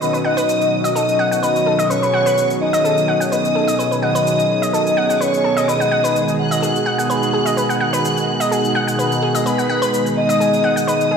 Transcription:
0.00 11.17 B2 medium
0.00 11.17 D#3 medium
0.00 5.64 F#3 medium
0.00 5.64 C#4 medium
0.00 1.86 F#4 medium
0.00 0.12 B4 medium
0.00 0.16 D#5 medium
0.00 0.16 D#6 medium
0.00 shaker soft
0.13 0.18 B4 medium
0.13 shaker soft
0.25 0.86 D#5 medium
0.25 0.33 F#5 medium
0.25 0.87 D#6 medium
0.37 0.48 B4 loud
0.37 shaker medium
0.49 shaker medium
0.61 shaker soft
0.84 0.92 D#5 medium
0.84 shaker medium
0.95 1.07 A4 medium
0.95 1.38 D#5 medium
0.95 1.38 D#6 medium
0.95 shaker soft
1.09 shaker soft
1.19 1.28 F#5 loud
1.31 1.42 F#5 medium
1.31 shaker medium
1.43 1.48 B4 medium
1.43 1.86 D#5 medium
1.43 1.86 D#6 medium
1.43 shaker soft
1.56 shaker soft
1.66 1.78 A4 medium
1.79 1.86 D#5 medium
1.79 shaker medium
1.90 11.17 G#4 medium
1.90 2.01 B4 medium
1.90 2.52 C#5 loud
1.90 2.52 C#6 medium
1.90 shaker soft
2.02 2.07 B4 medium
2.02 shaker soft
2.14 2.22 F#5 medium
2.26 2.37 B4 loud
2.26 shaker medium
2.38 shaker soft
2.50 shaker soft
2.61 3.23 D#5 medium
2.61 3.23 D#6 medium
2.73 2.81 D#5 loud
2.73 shaker medium
2.84 2.96 A4 medium
2.84 shaker soft
2.98 shaker soft
3.08 3.17 F#5 medium
3.20 3.31 F#5 medium
3.20 shaker medium
3.32 3.37 B4 medium
3.32 3.94 D#5 medium
3.32 3.94 D#6 medium
3.32 shaker soft
3.45 shaker soft
3.55 3.67 A4 medium
3.68 3.75 D#5 medium
3.68 shaker medium
3.79 3.90 B4 medium
3.79 shaker soft
3.91 3.96 B4 medium
3.91 shaker soft
4.03 4.64 D#5 medium
4.03 4.11 F#5 medium
4.03 4.64 D#6 medium
4.15 4.26 B4 loud
4.15 shaker medium
4.27 shaker medium
4.39 shaker soft
4.62 4.70 D#5 medium
4.62 shaker medium
4.73 4.85 A4 medium
4.73 5.22 D#5 medium
4.73 5.21 D#6 medium
4.73 shaker soft
4.87 shaker soft
4.97 5.06 F#5 medium
5.09 5.20 F#5 medium
5.09 shaker medium
5.21 5.26 B4 medium
5.21 5.69 C#5 medium
5.21 5.68 C#6 medium
5.21 shaker soft
5.34 shaker soft
5.44 5.56 A4 medium
5.57 5.64 D#5 loud
5.57 shaker medium
5.68 11.17 G#3 medium
5.68 11.17 D#4 medium
5.68 5.80 B4 medium
5.68 6.30 D#5 loud
5.68 6.30 D#6 loud
5.68 shaker medium
5.80 5.85 F#5 medium
5.80 shaker soft
5.92 6.00 F#5 medium
6.04 6.15 B4 loud
6.04 shaker medium
6.16 shaker medium
6.28 shaker soft
6.39 7.01 F#5 medium
6.39 7.01 F#6 medium
6.51 6.59 D#5 loud
6.51 shaker medium
6.62 6.74 G#4 medium
6.62 shaker medium
6.76 shaker soft
6.86 6.95 F#5 medium
6.98 7.09 F#5 medium
6.98 shaker medium
7.10 7.15 B4 medium
7.10 7.72 F#5 medium
7.10 7.72 F#6 medium
7.10 shaker soft
7.23 shaker soft
7.33 7.45 G#4 medium
7.46 7.53 D#5 loud
7.46 shaker medium
7.57 7.69 B4 medium
7.57 shaker medium
7.69 7.74 F#5 medium
7.69 shaker soft
7.81 7.89 F#5 medium
7.81 8.42 F#5 medium
7.81 8.42 F#6 medium
7.93 8.04 B4 loud
7.93 shaker medium
8.05 shaker medium
8.17 shaker soft
8.40 8.48 D#5 loud
8.40 shaker medium
8.51 8.63 G#4 medium
8.51 8.94 F#5 medium
8.51 8.94 F#6 medium
8.51 shaker medium
8.65 shaker soft
8.75 8.84 F#5 loud
8.87 8.98 F#5 medium
8.87 shaker medium
8.99 9.04 B4 medium
8.99 9.41 F#5 medium
8.99 9.41 F#6 medium
8.99 shaker medium
9.12 shaker soft
9.22 9.34 G#4 medium
9.35 9.42 D#5 medium
9.35 shaker medium
9.46 10.08 B4 loud
9.46 9.58 B4 medium
9.46 10.08 B5 medium
9.46 shaker medium
9.58 9.63 F#5 medium
9.58 shaker soft
9.70 9.78 F#5 loud
9.82 9.93 B4 loud
9.82 shaker medium
9.94 shaker medium
10.06 shaker soft
10.17 10.79 D#5 medium
10.17 10.79 D#6 medium
10.29 10.37 D#5 loud
10.29 shaker medium
10.40 10.52 G#4 medium
10.40 shaker medium
10.54 shaker soft
10.64 10.72 F#5 medium
10.76 10.87 F#5 medium
10.76 shaker medium
10.88 10.93 B4 medium
10.88 11.17 D#5 medium
10.88 11.17 D#6 medium
10.88 shaker medium
11.01 shaker soft
11.11 11.17 G#4 medium

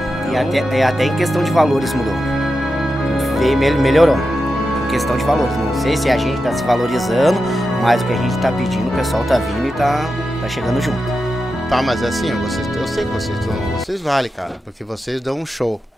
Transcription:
0.00 1.77 G#1 medium
0.00 1.77 G#2 soft
0.00 1.77 G#2 medium
0.00 1.81 F#3 soft
0.00 0.20 C4 soft
0.00 0.44 C4 soft
0.00 0.41 E4 medium
0.00 4.11 G#5 medium
0.20 0.40 G#3 soft
0.20 0.60 C#4 soft
0.39 0.60 C4 soft
0.58 0.80 G#3 soft
0.58 1.26 C4 medium
0.58 1.01 F#4 medium
0.79 1.00 C4 soft
0.99 1.66 D#3 medium
0.99 1.20 G#3 soft
0.99 1.54 G#4 medium
1.19 1.41 C4 soft
1.40 1.61 G#3 medium
1.40 1.82 C4 soft
1.60 1.81 C4 soft
1.81 6.45 C#2 medium
1.81 4.11 C#2 medium
1.81 6.45 C#3 soft
1.81 6.49 E3 medium
1.81 2.00 G#3 medium
1.81 2.99 E4 medium
2.02 2.22 C#4 soft
2.22 2.41 G#3 medium
2.22 2.83 C#4 soft
2.42 2.60 C#4 soft
2.60 2.79 G#3 medium
2.60 2.99 D#4 soft
2.79 2.98 C#4 medium
2.96 3.16 G#3 soft
2.96 3.38 G#4 medium
3.00 3.61 C#4 medium
3.17 3.36 C#4 soft
3.35 3.99 G#2 medium
3.35 3.55 G#3 medium
3.35 4.16 B4 medium
3.54 3.75 C#4 soft
3.75 3.95 G#3 medium
3.75 4.16 C#4 soft
3.96 4.15 C#4 medium
4.14 6.46 C#2 medium
4.14 4.33 A3 medium
4.14 5.31 C#5 medium
4.14 6.45 A5 medium
4.35 4.54 C#4 medium
4.54 5.17 A3 soft
4.54 4.73 E4 soft
4.72 4.92 C#4 medium
4.92 5.11 A3 medium
4.92 5.33 B3 soft
5.12 5.31 C#4 medium
5.31 5.94 A3 medium
5.31 5.50 E4 soft
5.31 5.71 F#5 medium
5.51 5.71 C#4 soft
5.69 6.34 C#3 soft
5.69 5.90 A3 medium
5.69 6.49 E5 medium
5.91 6.10 C#4 soft
6.12 6.50 A3 soft
6.12 6.30 E4 medium
6.31 6.50 C#4 soft
6.48 8.91 B1 medium
6.48 8.87 B1 medium
6.48 8.91 B2 medium
6.48 8.87 F#3 medium
6.48 6.69 B3 medium
6.48 6.85 D#5 medium
6.48 8.87 B5 medium
6.71 6.90 D#4 soft
6.84 7.00 E5 medium
6.89 7.54 F#3 soft
6.89 7.09 B3 soft
6.99 7.12 F#5 medium
7.09 7.29 D#4 soft
7.09 7.21 G#5 medium
7.20 7.29 A5 medium
7.27 7.70 G#3 soft
7.27 7.49 B3 soft
7.27 7.38 G#5 medium
7.36 7.46 F#5 medium
7.45 7.58 E5 medium
7.49 7.69 D#4 soft
7.56 7.70 D#5 medium
7.69 8.34 F#3 soft
7.69 7.89 B3 soft
7.69 7.91 C#5 medium
7.89 8.09 D#4 soft
7.89 8.10 A4 medium
8.08 8.75 F#2 soft
8.08 8.28 B3 medium
8.08 8.49 B4 medium
8.28 8.48 D#4 soft
8.48 8.92 F#3 soft
8.48 8.69 B3 medium
8.69 8.90 D#4 soft
8.90 9.71 C#2 medium
8.90 9.73 C#2 medium
8.90 9.71 C#3 soft
8.90 9.71 E3 medium
8.90 9.70 E4 soft
8.90 9.14 A4 medium
8.90 9.71 A5 medium
9.12 9.33 B4 medium
9.32 9.71 E4 soft
9.32 9.55 A4 medium
9.32 9.71 E5 soft
9.53 9.75 F#4 medium
9.73 10.60 B1 medium
9.73 10.59 B1 soft
9.73 10.60 B2 soft
9.73 10.60 E3 soft
9.73 10.60 E4 soft
9.73 10.63 G#4 medium
9.73 10.62 B5 soft
10.18 10.58 E4 soft
10.18 10.58 E5 soft
10.61 11.51 B1 soft
10.61 11.51 B1 medium
10.61 11.51 B2 soft
10.61 11.52 F#3 soft
10.61 11.53 D#4 soft
10.61 10.72 F#4 soft
10.61 11.52 B5 soft
10.71 10.81 G#4 soft
10.79 10.89 F#4 soft
10.87 10.98 G#4 soft
10.97 11.07 F#4 soft
11.05 11.49 F#4 soft
11.05 11.15 G#4 soft
11.05 11.49 D#5 soft
11.13 11.52 F#4 medium
11.52 13.84 E1 soft
11.52 13.84 E2 soft
11.52 12.39 E2 soft
11.52 11.61 E2 soft
11.52 13.84 G#3 soft
11.52 13.47 E4 medium
11.52 13.50 E4 soft
11.52 13.48 B5 soft
11.62 11.70 E2 soft
11.71 11.78 E2 soft
11.80 11.87 E2 soft
11.89 11.95 E2 soft
11.96 12.04 E2 soft
11.96 12.79 B3 soft
12.05 12.13 E2 soft
12.14 12.21 E2 soft
12.22 12.30 E2 soft
12.31 12.39 E2 soft
12.40 12.48 E2 soft
12.48 12.56 E2 soft
12.48 12.97 E2 soft
12.48 13.00 C#4 soft
12.58 12.65 E2 soft
12.67 12.74 E2 soft
12.75 12.84 E2 soft
12.85 12.93 E2 soft
12.95 13.03 E2 soft
12.99 13.51 G#2 soft
12.99 13.80 B3 soft
13.04 13.12 E2 soft
13.13 13.21 E2 soft
13.23 13.30 E2 soft
13.31 13.39 E2 soft
13.40 13.48 E2 soft
13.49 13.58 E2 soft
13.49 13.84 F#2 soft
13.49 13.84 B2 soft
13.49 13.84 E4 medium
13.49 13.84 B4 medium
13.49 13.84 E5 medium
13.59 13.65 E2 medium
13.66 13.74 E2 medium
13.75 13.83 E2 medium

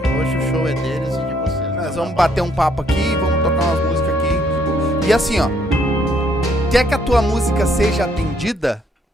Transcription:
0.00 2.85 C3 medium
0.00 0.29 G3 medium
0.00 0.29 C4 medium
0.00 0.15 D#4 medium
0.00 2.50 E4 medium
0.00 0.76 C5 medium
0.04 2.86 C2 medium
0.04 1.19 C2 medium
0.04 0.29 E4 medium
0.04 0.29 C5 medium
0.04 kick medium
0.04 closed hi-hat medium
0.39 0.89 G3 medium
0.39 0.89 C4 medium
0.39 0.89 E4 medium
0.39 0.89 A#4 medium
0.39 closed hi-hat soft
0.76 1.09 C5 medium
0.76 cross-stick medium
0.76 closed hi-hat medium
1.10 2.10 G3 medium
1.10 2.10 C4 medium
1.10 2.09 E4 medium
1.10 2.10 C5 medium
1.10 2.15 E5 medium
1.10 closed hi-hat soft
1.46 2.04 G2 medium
1.46 kick medium
1.46 closed hi-hat medium
1.83 closed hi-hat soft
2.18 2.76 C2 medium
2.18 cross-stick medium
2.18 closed hi-hat medium
2.53 closed hi-hat soft
2.88 5.68 D#2 medium
2.88 3.18 D#2 medium
2.88 8.48 C#3 medium
2.88 5.68 D#3 medium
2.88 3.87 G3 medium
2.88 5.69 G3 medium
2.88 5.69 A#3 medium
2.88 3.87 C#4 medium
2.88 3.87 D#4 medium
2.88 5.69 D#4 medium
2.88 5.81 A#4 medium
2.88 3.87 A#4 medium
2.88 3.92 C#5 loud
2.88 kick medium
2.88 crash medium
3.24 4.10 D#2 medium
3.24 closed hi-hat medium
3.60 snare medium
3.60 closed hi-hat medium
3.95 5.03 C#5 loud
3.95 closed hi-hat soft
4.30 5.16 D#2 medium
4.30 kick medium
4.30 closed hi-hat medium
4.65 5.39 G3 medium
4.65 5.40 C#4 medium
4.65 5.40 D#4 medium
4.65 5.40 A#4 medium
4.65 closed hi-hat soft
5.01 5.73 A#4 medium
5.01 snare medium
5.01 closed hi-hat medium
5.37 5.65 G#2 medium
5.37 kick medium
5.37 closed hi-hat medium
5.70 8.48 C#2 medium
5.70 6.00 C#2 medium
5.70 8.48 C#3 medium
5.70 6.68 F3 medium
5.70 6.68 C4 medium
5.70 6.69 C#4 medium
5.70 6.68 G#4 medium
5.70 6.42 G#4 medium
5.70 8.48 C5 medium
5.70 kick medium
5.70 closed hi-hat medium
5.74 8.48 G#3 medium
5.74 8.48 F4 medium
6.06 6.93 C#2 medium
6.06 closed hi-hat medium
6.42 6.83 A#4 medium
6.42 snare medium
6.42 closed hi-hat medium
6.77 closed hi-hat medium
7.12 7.97 C#2 medium
7.12 7.50 G#4 medium
7.12 kick medium
7.12 closed hi-hat medium
7.46 8.19 F3 medium
7.46 8.20 C4 medium
7.46 8.19 C#4 medium
7.46 8.20 G#4 medium
7.46 8.18 C5 medium
7.46 closed hi-hat medium
7.82 snare medium
7.82 closed hi-hat medium
8.17 8.46 G#1 loud
8.17 kick medium
8.17 closed hi-hat medium

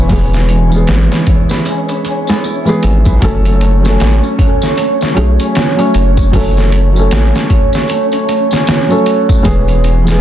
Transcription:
0.00 0.48 G#3 medium
0.00 0.72 B3 medium
0.00 10.21 C#4 medium
0.00 0.88 E4 medium
0.00 1.49 B4 medium
0.00 10.21 C#5 medium
0.00 1.44 E5 medium
0.09 0.85 E1 loud
0.09 0.66 E3 medium
0.09 0.32 E3 medium
0.09 0.66 G#3 medium
0.09 0.67 B3 medium
0.09 0.68 G#4 medium
0.09 kick loud
0.09 open hi-hat medium
0.09 tambourine medium
0.33 3.27 E3 medium
0.33 snare soft
0.33 tambourine soft
0.49 1.65 G#3 medium
0.49 closed hi-hat medium
0.69 2.60 E3 medium
0.69 2.61 G#3 medium
0.69 1.11 B3 medium
0.69 tambourine medium
0.74 2.62 B3 medium
0.74 2.63 G#4 medium
0.87 1.09 G#1 medium
0.87 snare loud
0.87 closed hi-hat medium
0.87 tambourine medium
1.11 2.28 B3 medium
1.11 snare medium
1.11 tambourine soft
1.27 2.44 E4 medium
1.27 kick medium
1.27 closed hi-hat medium
1.49 1.89 B4 medium
1.49 snare soft
1.49 tambourine medium
1.65 2.04 G#3 medium
1.65 closed hi-hat medium
1.65 tambourine medium
1.88 2.67 B4 medium
1.88 closed hi-hat soft
1.88 tambourine soft
2.05 3.27 G#3 medium
2.05 closed hi-hat medium
2.27 5.39 B3 medium
2.27 snare soft
2.27 tambourine medium
2.44 5.05 E4 medium
2.44 tambourine medium
2.65 3.17 E3 medium
2.65 3.17 G#3 medium
2.65 3.18 B3 medium
2.65 3.19 G#4 medium
2.65 3.06 B4 medium
2.65 tambourine soft
2.83 3.04 G#1 medium
2.83 4.55 E5 medium
2.83 closed hi-hat medium
3.05 3.20 B1 medium
3.05 5.11 B4 medium
3.05 kick loud
3.05 tambourine medium
3.21 3.97 F#1 loud
3.21 3.78 F#3 medium
3.21 3.44 F#3 medium
3.21 3.78 A3 medium
3.21 3.79 C#4 medium
3.21 3.79 A4 loud
3.21 kick loud
3.21 closed hi-hat medium
3.21 tambourine medium
3.45 6.32 F#3 medium
3.45 closed hi-hat soft
3.45 tambourine soft
3.61 4.77 A3 medium
3.61 closed hi-hat medium
3.81 5.11 F#3 medium
3.81 5.12 A3 medium
3.81 4.23 C#4 loud
3.85 5.13 C#4 medium
3.85 5.14 A4 medium
3.85 snare soft
3.85 tambourine medium
4.00 4.21 A1 medium
4.00 4.39 F#4 medium
4.00 snare loud
4.00 closed hi-hat medium
4.00 tambourine medium
4.23 5.39 C#4 medium
4.23 tambourine soft
4.39 5.55 F#4 medium
4.39 kick medium
4.39 closed hi-hat medium
4.62 5.00 C#5 medium
4.62 snare soft
4.62 tambourine medium
4.77 5.16 A3 medium
4.77 closed hi-hat medium
4.77 tambourine medium
5.01 5.78 C#5 medium
5.01 snare soft
5.01 tambourine soft
5.14 5.37 B1 medium
5.14 5.72 F#3 medium
5.14 5.72 A3 medium
5.14 6.72 A3 medium
5.14 5.73 C#4 medium
5.14 5.74 G#4 medium
5.14 closed hi-hat medium
5.40 6.95 C#4 medium
5.40 closed hi-hat soft
5.40 tambourine medium
5.55 7.11 F#4 medium
5.55 snare loud
5.55 closed hi-hat medium
5.55 tambourine medium
5.76 6.28 F#3 medium
5.76 6.29 A3 medium
5.76 6.29 C#4 medium
5.76 6.17 C#5 loud
5.76 6.30 C#5 loud
5.76 closed hi-hat soft
5.76 tambourine soft
5.94 6.30 F#1 medium
5.94 7.55 F#5 medium
5.94 closed hi-hat medium
6.17 7.73 C#5 medium
6.17 kick medium
6.17 tambourine medium
6.32 7.08 F#1 medium
6.32 6.89 F#3 medium
6.32 6.56 F#3 medium
6.32 6.90 A3 medium
6.32 6.90 C#4 medium
6.32 6.91 A4 medium
6.32 kick loud
6.32 open hi-hat medium
6.32 tambourine medium
6.57 9.50 F#3 medium
6.57 snare soft
6.57 tambourine soft
6.72 7.89 A3 medium
6.72 closed hi-hat medium
6.92 8.83 F#3 medium
6.92 8.84 A3 medium
6.92 7.34 C#4 medium
6.92 tambourine medium
6.97 8.85 C#4 medium
6.97 8.87 A4 medium
7.11 7.32 A1 medium
7.11 7.50 F#4 medium
7.11 snare loud
7.11 closed hi-hat medium
7.11 tambourine medium
7.34 8.51 C#4 medium
7.34 snare soft
7.34 tambourine soft
7.50 8.67 F#4 medium
7.50 kick medium
7.50 closed hi-hat medium
7.73 8.12 C#5 medium
7.73 snare soft
7.73 tambourine medium
7.88 8.28 A3 medium
7.88 closed hi-hat medium
7.88 tambourine medium
8.12 8.90 C#5 medium
8.12 closed hi-hat soft
8.12 tambourine soft
8.28 9.90 A3 medium
8.28 closed hi-hat medium
8.51 10.21 C#4 medium
8.51 snare soft
8.51 tambourine medium
8.67 10.21 F#4 medium
8.67 snare loud
8.67 closed hi-hat medium
8.67 tambourine medium
8.88 9.40 F#3 medium
8.88 9.41 A3 medium
8.88 9.41 C#4 medium
8.88 9.42 A4 medium
8.88 9.29 C#5 loud
8.88 tambourine soft
9.06 10.21 F#5 medium
9.06 closed hi-hat medium
9.29 10.21 C#5 medium
9.29 kick medium
9.29 tambourine medium
9.43 10.20 E1 medium
9.43 10.01 E3 medium
9.43 9.67 E3 medium
9.43 10.01 G#3 medium
9.43 10.02 B3 medium
9.43 10.02 G#4 loud
9.43 kick loud
9.43 closed hi-hat medium
9.43 tambourine medium
9.68 10.21 E3 medium
9.68 closed hi-hat soft
9.68 tambourine soft
9.84 10.21 G#3 medium
9.84 closed hi-hat medium
10.03 10.21 E3 medium
10.03 10.21 G#3 medium
10.03 10.21 B3 loud
10.03 tambourine medium
10.08 10.21 B3 medium
10.08 10.21 G#4 medium
10.08 snare soft

